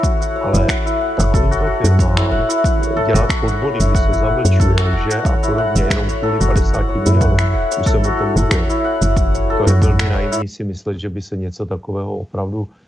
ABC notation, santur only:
X:1
M:4/4
L:1/16
Q:"Swing 16ths" 1/4=92
K:F#m
V:1 name="Santur"
F f c E f E f c A F F f c E f E | f c A F F f c E f E f c A F F f | c E f E f c A F F f c E f E f c | A F F f c E f E f c A F F f c E |]